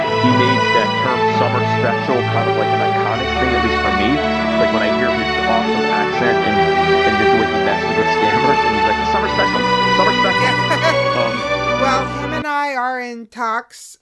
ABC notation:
X:1
M:3/4
L:1/16
Q:1/4=58
K:D
V:1 name="Violin section"
b4 a4 g4 | f4 e4 f2 a2 | g6 a6 | b6 c'2 d'2 z2 |]
V:2 name="Violin section"
e c e c e c e c e c e c | f d f d f d f d f d f d | e c e c e c e c f d f d | B d B d B d B d B d B d |]
V:3 name="Cello section"
B4 A4 G4 | F4 E4 F2 A2 | G6 A6 | B6 c2 d2 z2 |]
V:4 name="Viola section"
[A,A] [G,G] [A,A] [G,G] [A,A] [G,G] [A,A] [G,G] [A,A] [G,G] [A,A] [G,G] | [A,A] [F,F] [A,A] [F,F] [A,A] [F,F] [A,A] [F,F] [A,A] [F,F] [A,A] [F,F] | [G,G] [E,E] [G,G] [E,E] [G,G] [E,E] [G,G] [E,E] [A,F] [F,A] [A,F] [F,A] | [DG] [B,B] [DG] [B,B] [DG] [B,B] [DG] [B,B] [DG] [B,B] [DG] [B,B] |]
V:5 name="Double bass section" clef=bass
A,,,4 A,,,4 A,,,4 | D,,4 D,,4 D,,4 | E,,4 E,,4 D,,4 | B,,,4 B,,,4 B,,,4 |]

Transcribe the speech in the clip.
he made that term "summer special" kind of like an iconic thing, at least for me. Like when I hear his awesome accent and and just the way he messes with scammers, and he's like, "The summer special, summer special." Yeah. Um, Well, him and I are in talks.